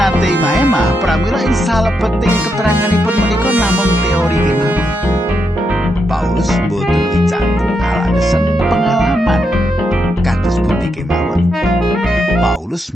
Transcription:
Already playing: fingered electric bass G1, tenor saxophone C4, horn section C5
0.00 clean electric guitar G#3
0.11 fingered electric bass F1, clean electric guitar D#3 F3 G#3 C4, tine electric piano F3 A#3 D#4 G#4
0.15 clean electric guitar G4
0.27 clean electric guitar D#3
0.40 clean electric guitar C#3, muted fingered electric bass stroke
0.54 fingered electric bass A#1, clean electric guitar D#3 G#3 C4 G4
0.68 muted fingered electric bass stroke
0.78 fingered electric bass C2, tine electric piano F3 A#3 D#4 G#4, clean electric guitar F3
1.05 fingered electric bass F1, clean electric guitar G3 G#3 C4 G4
1.31 tine electric piano F3 A#3 D#4 G#4, clean electric guitar G3
1.45 fingered electric bass F1, clean electric guitar D#3 G#3 C4 G4
1.60 clean electric guitar F3
1.72 fingered electric bass F1, clean electric guitar F3
1.85 clean electric guitar G#3 C4 G4
1.99 fingered electric bass A#1, tine electric piano F3 A#3 D#4 G#4
2.13 clean electric guitar G#3
2.25 fingered electric bass A#1, clean electric guitar F3 G#3 C#4 F4, tenor saxophone A#3, horn section A#4
2.39 clean electric guitar D#3
2.52 clean electric guitar C#3, tenor saxophone G#3, horn section G#4, muted fingered electric bass stroke
2.65 fingered electric bass D#2, clean electric guitar D#3, tine electric piano F3 A#3 D#4 G#4, tenor saxophone G#3, horn section G#4
2.79 muted fingered electric bass stroke
2.91 fingered electric bass F2, clean electric guitar F3
3.04 tenor saxophone A#3, horn section A#4
3.17 fingered electric bass A#1, tine electric piano F3 A#3 D#4 G#4, clean electric guitar G3 C#4 F4
3.31 tenor saxophone A#3, horn section A#4
3.44 clean electric guitar G3
3.57 fingered electric bass A#1, clean electric guitar G#3 C#4 F4
3.70 clean electric guitar F3
3.84 fingered electric bass A#1, clean electric guitar F3, tine electric piano F3 A#3 D#4
3.88 tine electric piano G#4
3.97 clean electric guitar C#4 F4
4.11 fingered electric bass D#2
4.21 tenor saxophone G#3, clean electric guitar G#3, horn section G#4
4.36 fingered electric bass F1, clean electric guitar D#3 F3 G#3 C4 G4, tine electric piano F3 A#3
4.40 tine electric piano D#4 G#4
4.50 clean electric guitar D#3
4.62 clean electric guitar C#3, muted fingered electric bass stroke
4.76 fingered electric bass A#1, clean electric guitar D#3 G#3 C4 G4
4.90 muted fingered electric bass stroke
5.03 fingered electric bass C2, tine electric piano F3 A#3 D#4 G#4, clean electric guitar F3
5.29 fingered electric bass F1, clean electric guitar G3 G#3 C4 G4
5.56 tine electric piano F3 A#3 D#4 A#4, clean electric guitar G3
5.69 fingered electric bass G1, clean electric guitar D#3 G#3 C4 G4
5.84 clean electric guitar F3
5.95 fingered electric bass G#1, clean electric guitar F3
6.09 clean electric guitar G#3 C4, muted clean electric guitar stroke
6.21 fingered electric bass A#1, tine electric piano F3 A#3 D#4 A#4
6.37 clean electric guitar G3
6.48 fingered electric bass A#1, clean electric guitar F3 G#3 C#4 F4
6.64 clean electric guitar D#3
6.75 clean electric guitar C#3, muted fingered electric bass stroke
6.81 trumpet G#4
6.87 fingered electric bass D#2, clean electric guitar D#3 C#4 F4, tine electric piano F3 A#3 D#4 G#4
7.00 muted fingered electric bass stroke
7.14 fingered electric bass F2, clean electric guitar F3
7.31 trumpet G#4
7.39 fingered electric bass A#1, tine electric piano F3 A#3 D#4 G#4, clean electric guitar G3 C#4 F4
7.57 trumpet A#4
7.68 clean electric guitar G3
7.79 fingered electric bass A#1, clean electric guitar G#3 C#4 F4
7.95 clean electric guitar F3
8.04 fingered electric bass A#1, tine electric piano F3 A#3 D#4 F4, clean electric guitar F3
8.12 trumpet C#5
8.22 clean electric guitar C#4 F4
8.32 fingered electric bass D#2
8.47 clean electric guitar G#3
8.59 fingered electric bass F1, clean electric guitar D#3 G#3 C4 G4, tine electric piano F3 A#3 D#4 G#4, muted clean electric guitar stroke
8.63 trumpet F5
8.74 clean electric guitar D#3
8.86 clean electric guitar C#3, muted fingered electric bass stroke
8.99 fingered electric bass A#1, clean electric guitar D#3 G#3 C4 G4
9.13 trumpet D#5, muted fingered electric bass stroke
9.26 fingered electric bass C2, tine electric piano F3 A#3 D#4 F4, clean electric guitar F3
9.43 trumpet C5
9.52 fingered electric bass F1, clean electric guitar G3 G#3 C4 G4
9.78 tine electric piano F3 A#3 D#4 G#4, clean electric guitar G3
9.91 fingered electric bass F1, clean electric guitar D#3 C4 G4, muted clean electric guitar stroke
10.04 clean electric guitar F3
10.17 fingered electric bass F1, clean electric guitar F3
10.31 clean electric guitar G#3 C4, muted clean electric guitar stroke
10.43 fingered electric bass A#1, tine electric piano F3 A#3 D#4 F4
10.57 clean electric guitar G#3
10.69 fingered electric bass A#1, clean electric guitar F3 C#4, muted clean electric guitar stroke
10.85 clean electric guitar D#3
10.98 clean electric guitar C#3, muted fingered electric bass stroke
11.09 fingered electric bass D#2, clean electric guitar D#3 C#4 F4, tine electric piano F3 A#3 D#4 G#4
11.23 muted fingered electric bass stroke
11.35 fingered electric bass F2, clean electric guitar F3
11.53 trumpet D#4
11.61 fingered electric bass A#1, tine electric piano F3 A#3 D#4 F4, clean electric guitar G3 C#4 F4, trumpet F4
11.81 trumpet G#4
11.91 clean electric guitar G3, trumpet A#4
12.03 fingered electric bass A#1, clean electric guitar G#3 C#4 F4, trumpet D#5
12.17 clean electric guitar F3
12.27 fingered electric bass A#1, tine electric piano F3 A#3 D#4 G#4, clean electric guitar F3
12.35 trumpet F5
12.43 clean electric guitar C#4 F4

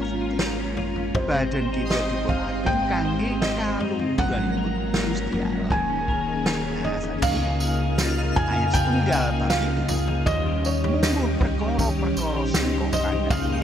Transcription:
Already playing: sub bass G#1, clean electric guitar G#2 C#4 F4, string machine A#3 C#4 F4, felt piano F5
0.02 clean electric guitar A#4
0.21 clean electric guitar F4
0.39 clean electric guitar A#4, snare
0.59 clean electric guitar C#4
0.77 clean electric guitar F4, floor tom
0.96 clean electric guitar C#4, floor tom
1.14 sub bass G#1, string machine G#3 C4 G4, felt piano C5, kick, floor tom
1.34 clean electric guitar C4
1.53 clean electric guitar C5
1.72 clean electric guitar D#4
1.90 clean electric guitar C5, felt piano D#5, snare
2.10 clean electric guitar C4
2.29 sub bass G1, clean electric guitar D#4, felt piano F5, kick, floor tom
2.48 clean electric guitar C4
2.66 sub bass G#1, clean electric guitar G#2, felt piano G5, kick, floor tom
2.86 clean electric guitar C4
3.05 clean electric guitar C5
3.24 clean electric guitar D#4
3.42 clean electric guitar C5, felt piano D#5, snare
3.62 clean electric guitar C4
3.80 clean electric guitar D#4, floor tom
3.99 clean electric guitar C4, floor tom
4.18 sub bass G#1, clean electric guitar G#2, string machine F3 F#3 A#3, felt piano F#5, kick, floor tom
4.38 clean electric guitar C#4
4.57 clean electric guitar A#4
4.94 clean electric guitar A#4, snare
5.14 clean electric guitar C#4
5.32 sub bass F#1, floor tom
5.52 clean electric guitar C#4
5.70 sub bass D#1, string machine D#3 C#4 G#4, clean electric guitar D#3, felt piano G#5, kick, floor tom
5.90 clean electric guitar C#4
6.08 clean electric guitar A#4, kick
6.28 clean electric guitar D#4
6.46 clean electric guitar A#4, snare
6.65 clean electric guitar C#4
6.84 clean electric guitar D#4, felt piano D#5, floor tom
7.03 clean electric guitar C#4, floor tom
7.21 sub bass C#2, string machine C#3 A#3 D#4 F4, clean electric guitar C#3 G#4, felt piano F5, kick, floor tom, crash, tambourine
7.42 clean electric guitar D#4
7.60 clean electric guitar G#4, tambourine
7.80 clean electric guitar D#4
7.98 clean electric guitar F4, snare, tambourine
8.18 clean electric guitar D#4
8.36 sub bass F2, clean electric guitar G#4, felt piano G#5, kick, floor tom
8.56 clean electric guitar D#4
8.73 clean electric guitar C#3 G#4, felt piano G5, kick, floor tom, tambourine
8.94 clean electric guitar D#4
9.12 sub bass C#2, clean electric guitar G#4, tambourine
9.32 clean electric guitar D#4
9.50 clean electric guitar F4, felt piano F5, snare, tambourine
9.70 clean electric guitar D#4
9.89 sub bass C#2, clean electric guitar G#4, floor tom, tambourine
10.08 clean electric guitar D#4, floor tom
10.26 sub bass D#2, clean electric guitar D#3 C5, string machine G3 C#4, felt piano D#5, kick, floor tom, tambourine
10.46 clean electric guitar G4
10.65 felt piano C#5, tambourine
10.84 clean electric guitar G4, floor tom
11.03 clean electric guitar D#4, snare, tambourine
11.22 clean electric guitar G4
11.41 sub bass C#2, kick, floor tom
11.61 clean electric guitar G4
11.79 clean electric guitar D#3, kick, floor tom, tambourine
11.98 clean electric guitar G4
12.16 sub bass A#1, clean electric guitar C5, tambourine
12.36 clean electric guitar G4
12.54 sub bass C#2, clean electric guitar D#4, snare, tambourine
12.74 clean electric guitar G4
12.92 sub bass C2, clean electric guitar C5, felt piano D#5, floor tom, tambourine
13.12 clean electric guitar G4, floor tom
13.30 sub bass C#2, clean electric guitar C#3 G#4, string machine C#3 A#3 F4, felt piano F5, kick, floor tom, tambourine
13.49 clean electric guitar D#4

